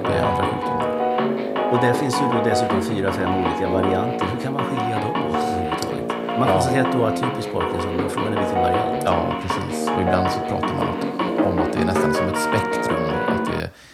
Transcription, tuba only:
\new Staff \with { instrumentName = "Tuba" } { \clef bass \time 4/4 \key ees \minor \tempo 4 = 159 aes,,8. r8. ees,4. aes,,4~ | aes,,4. ees,4. ees,4~ | ees,4. bes,,4. ees,4~ | ees,8. r8. ees,4. bes,,4~ |
bes,,4. f,4. aes,4~ | aes,4. ees,4. ees,4~ | ees,8. r8. ees,4. ees,4~ | ees,4. bes,,4. ees,4~ |
ees,4. bes,,4. ees,4 | }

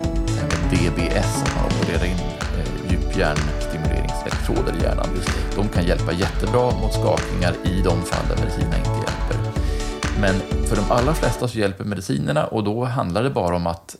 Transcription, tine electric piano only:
\new Staff \with { instrumentName = "Tine electric piano" } { \time 4/4 \key d \major \tempo 4 = 126 <a cis' e' a'>8 <a cis' e' a'>16 r8. <a cis' e' a'>4 <a cis' e' a'>8. <a cis' e' cis''>16 <a d' fis' a'>8~ | <a d' fis' a'>8 <a d' fis' a'>16 r8. <a d' fis' a'>4 <a d' fis' a'>4 <a d' fis' a'>8~ | <a d' fis' a'>8 <a d' fis' a'>16 r8. <a d' fis' a'>4 <a d' fis' a'>4 <a cis' e' a'>8~ | <a cis' e' a'>8 <a cis' e' a'>16 r8. <a cis' e' a'>4 <a cis' e' a'>4 <a cis' e' a'>8~ |
<a cis' e' a'>8 <a cis' e' a'>16 r8. <a cis' e' a'>4 <a cis' e' a'>8. <a cis' e' cis''>16 <a d' fis' a'>8~ | <a d' fis' a'>8 <a d' fis' a'>16 r8. <a d' fis' a'>4 <a d' fis' a'>4 <a d' fis' a'>8 | }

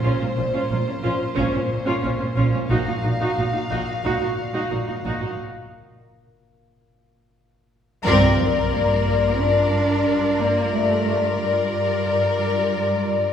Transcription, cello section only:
\new Staff \with { instrumentName = "Cello section" } { \clef bass \time 4/4 \key ees \dorian \tempo 4 = 90 bes,16 bes,16 bes,16 bes,16 bes,16 bes,16 bes,16 r16 bes,16 bes,16 r16 bes,16 bes,16 bes,16 bes,16 bes,16 | bes,16 bes,16 bes,16 bes,16 bes,16 bes,16 bes,16 r16 bes,16 bes,16 r16 bes,16 bes,16 bes,16 bes,16 bes,16 | r1 | \key g \minor c'4 bes4 d'4. bes8 |
a4 g2~ g8 r8 | }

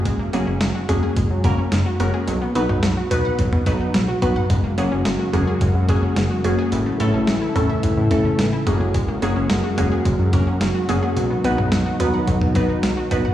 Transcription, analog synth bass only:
\new Staff \with { instrumentName = "Analog synth bass" } { \clef bass \time 4/4 \key fis \major \tempo 4 = 108 fis,,16 r16 fis,,16 fis,,16 fis,,16 r16 fis,,16 r16 fis,,16 fis,16 fis,,16 r16 fis,,16 r16 fis,,16 r16 | b,,16 r16 b,,16 b,,16 b,,16 r16 b,,16 r16 b,,16 b,16 b,,16 r16 b,,16 r16 b,,16 r16 | fis,,16 r16 fis,,16 fis,,16 fis,,16 r16 fis,,16 r16 fis,,16 fis,16 fis,,16 r16 fis,,16 r16 fis,,16 r16 | a,,16 r16 a,,16 a,,16 a,,16 r16 a,,16 r16 a,,16 a,16 a,,16 r16 a,,16 r16 fis,,8~ |
fis,,16 r16 fis,,16 fis,,16 fis,,16 r16 fis,,16 r16 fis,,16 fis,16 fis,,16 r16 fis,,16 r16 fis,,16 r16 | b,,16 r16 b,,16 b,,16 b,,16 r16 b,,16 r16 b,,16 b,16 b,,16 r16 b,,16 r16 b,,16 r16 | }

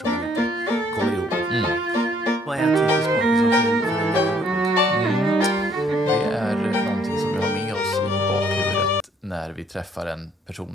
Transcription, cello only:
\new Staff \with { instrumentName = "Cello" } { \time 2/4 \key g \minor \tempo 4 = 95 d'16 ees'16 f'8 a'8 g'8 | f'4. r8 | ees'16 g'8 c''16 bes'4 | a'8 g'8 fis'4 |
d'16 ees'16 f'8 fis'16 d'8 a16 | bes4. r8 | g,2 | }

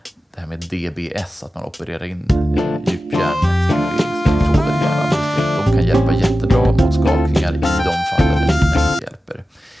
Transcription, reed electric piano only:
\new Staff \with { instrumentName = "Reed electric piano" } { \time 4/4 \key d \minor \tempo 4 = 107 r1 | <a d' f'>2 r8 <a d' f'>4 <a d' f'>8 | <a d' e''>2 <bis cis' g'>8 <bis cis' g'>4 <bis cis' g'>8 | <c' e' f'>2 r8 <c' e' f'>4. | }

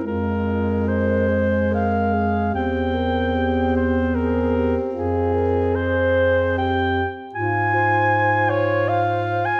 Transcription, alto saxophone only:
\new Staff \with { instrumentName = "Alto saxophone" } { \time 3/4 \key f \minor \tempo 4 = 75 f'4 bes'8 aes'8 bes'8 aes'8 | g'8 bes'8 g'4 aes'8 g'8 | f'8 bes'8 aes'4 g'8 r8 | f'8 c''2~ c''8 | }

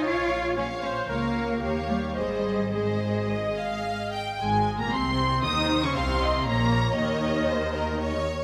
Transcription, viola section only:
\new Staff \with { instrumentName = "Viola section" } { \time 4/4 \key aes \major \tempo 4 = 116 des''4 des''8 c''8 bes'4 g'4 | aes'4 aes'2~ aes'8 r8 | aes8. bes16 c'4 ees'8. des'16 c'4 | bes4 ees2~ ees8 r8 | }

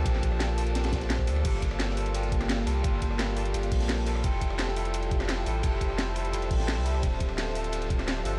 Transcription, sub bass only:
\new Staff \with { instrumentName = "Sub bass" } { \clef bass \time 4/4 \key g \dorian \tempo 4 = 172 bes,,8 bes,,2. d,8 | g,,2.~ g,,8 c,8 | g,,8 g,,4. g,,8 bes,,4. | f,,2.~ f,,8 a,,8 |
f,,8 f,,4. f,,8 a,,8. c,8. | d,,2.~ d,,8 g,,8 | }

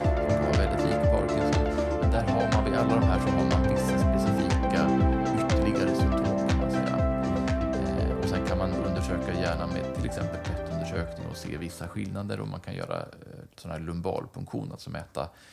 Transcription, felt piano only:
\new Staff \with { instrumentName = "Felt piano" } { \time 4/4 \key a \phrygian \tempo 4 = 121 d'16 d''16 d'16 f'16 d'16 f''16 d'16 d''16 d'16 f'16 d'16 f''16 d'16 d''16 d'16 f'16 | c'16 g''16 c'16 c''16 c'16 g'16 c'16 g''16 c'16 c''16 c'16 g'16 c'16 g''16 c'16 c''16 | c'16 g'16 c'16 g''16 c'16 c''16 c'16 g'16 c'16 g''16 c'16 e''16 e'16 g''16 c''16 g'16 | c'16 e'16 c'16 e''16 c'16 c''16 c'16 e'16 c'16 e''16 c'16 c''16 c'16 e'16 c'16 e''16 |
c'16 c''16 c'16 e'16 c'16 e''16 c'16 c''16 c'16 e'16 c'16 e''16 c'16 c''16 c'16 e'16 | d'16 g''16 d'16 d''16 d'16 g'16 d'16 g''16 d'16 d''16 d'16 g'16 d'16 g''16 d'16 d''16 | d'16 g'16 d'16 g''16 d'16 d''16 d'16 g'16 d'16 g''16 d'16 d''16 d'16 g'16 d'16 g''16 | }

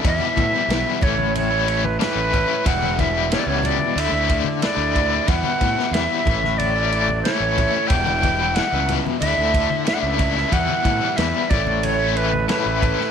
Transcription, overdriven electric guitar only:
\new Staff \with { instrumentName = "Overdriven electric guitar" } { \time 4/4 \key e \dorian \tempo 4 = 92 <e, b, e g b e'>8. <e g b e'>16 <e, b, e g b e'>8 <a, e a cis' e'>8. <a cis' e'>16 <e a cis' e'>8 <a, e a cis' e'>8 <e a cis' e'>16 <a cis' e'>16 | <e, b, e g b e'>8. <e g b e'>16 <e, b, e g b e'>4 <d a d' e'>16 <a d' e'>16 <d a d' e'>8 <d a d' e'>8 <d a d' e'>16 <a d' e'>16 | <e, b, e g b e'>8. <e g b e'>16 <e, b, e g b e'>8 <a, e a cis' e'>8. <a cis' e'>16 <e a cis' e'>8 <a, e a cis' e'>8 <e a cis' e'>16 <a cis' e'>16 | <e, b, e g b e'>8. <e g b e'>16 <e, b, e g b e'>4 <d a d' e'>16 <a d' e'>16 <d a d' e'>8 <d a d' e'>8 <d a d' e'>16 <a d' e'>16 |
<e, b, e g b e'>8. <e g b e'>16 <e, b, e g b e'>8 <a, e a cis' e'>8. <a cis' e'>16 <e a cis' e'>8 <a, e a cis' e'>8 <e a cis' e'>16 <a cis' e'>16 | }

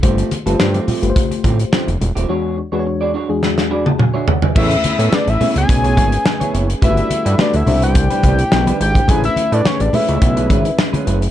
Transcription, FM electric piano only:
\new Staff \with { instrumentName = "FM electric piano" } { \time 4/4 \key e \dorian \tempo 4 = 106 << { r1 | r2 r8 b''16 a''16 gis''16 <gis' d'' e''>16 <cis'' fis''>16 <d'' gis''>16~ | \key a \major <d'' gis''>16 r2. r8. | r1 |
r1 | } \\ { <a f' g' c''>8 r16 <a f' g' b' c''>8. r16 <a f' g' b' c''>4. r8. | <e, gis d' fis' cis''>8 r16 <e, gis d' fis' b' cis''>8. r16 <e, gis d' fis' gis'>4. r8. | <a cis' gis' b'>8. r16 <a cis' gis' b'>16 r16 <a cis' gis' cis''>4. r4 | <a fis' g' b'>8. r16 <a fis' g' b'>16 r16 <b, d' e' c''>4. r4 |
<a cis' gis' b'>8. r16 <a cis' gis' b'>16 r16 <a cis' gis' b'>4. r4 | } >> }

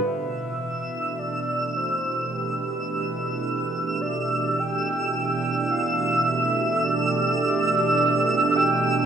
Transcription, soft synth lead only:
\new Staff \with { instrumentName = "Soft synth lead" } { \time 4/4 \key e \minor \tempo 4 = 53 e''4 d''8 c''8 b'4. d''8 | g''8 g''8 f''8 e''8 d''4. g''8 | }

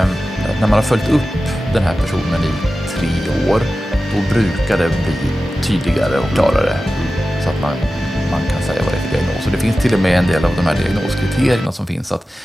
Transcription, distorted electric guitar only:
\new Staff \with { instrumentName = "Distorted electric guitar" } { \time 6/8 \key g \dorian \tempo 4. = 62 <g c' g' a' e''>8 <g' a' e''>8 <c' g' a' e''>8 <g' a' e''>8 <c' g' a' e''>8 <g' a' e''>8 | <g d' g' bes' d''>8 <g' bes' d''>8 <d' g' bes' d''>8 <g' bes' d''>8 <d' g' bes' d''>8 <g' bes' d''>8 | <g d' g' bes' d''>8 <g' bes' d''>8 <d' g' bes' d''>8 <g' bes' d''>8 <d' g' bes' d''>8 <g' bes' d''>8 | <g c' g' a' e''>8 <g' a' e''>8 <c' g' a' e''>8 <g' a' e''>8 <c' g' a' e''>8 <g' a' e''>8 |
<g c' g' a' e''>8 <g' a' e''>8 <c' g' a' e''>8 <g' a' e''>8 <c' g' a' e''>8 <g' a' e''>8 | <g d' g' bes' d''>8 <g' bes' d''>8 <d' g' bes' d''>8 <g' bes' d''>8 <d' g' bes' d''>8 <g' bes' d''>8 | }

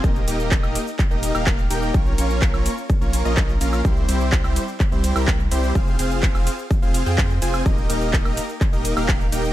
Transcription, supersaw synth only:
\new Staff \with { instrumentName = "Supersaw synth" } { \time 4/4 \key ees \mixolydian \tempo 4 = 126 <bes ees' g' bes' ees''>8 <bes ees' g' bes' ees''>8. <bes ees' g' bes' ees''>16 r8. <bes ees' g' bes' ees''>8 <bes ees' g' bes' f''>8 r16 <bes ees' g' bes' g''>8 | <bes des' f' bes' des''>8 <bes des' f' bes' des''>8. <bes des' f' bes' des''>16 r8. <bes des' f' bes' des''>8 <bes des' f' bes' ees''>8 r16 <bes des' f' bes' f''>8 | <g c' e' g' c''>8 <g c' e' g' c''>8. <g c' e' g' c''>16 r8. <g c' e' g' c''>8 <g c' e' g' bes'>16 r8 <g c' e' g' c''>8 | <c' f' aes' c'' f''>8 <c' f' aes' c'' f''>8. <c' f' aes' c'' f''>16 r8. <c' f' aes' c'' f''>8 <c' f' aes' c'' g''>8 r16 <c' f' aes' c'' aes''>8 |
<bes ees' g' bes' ees''>8 <bes ees' g' bes' ees''>8. <bes ees' g' bes' ees''>16 r8. <bes ees' g' bes' ees''>8 <bes ees' g' bes' f''>8 r16 <bes ees' g' bes' g''>8 | }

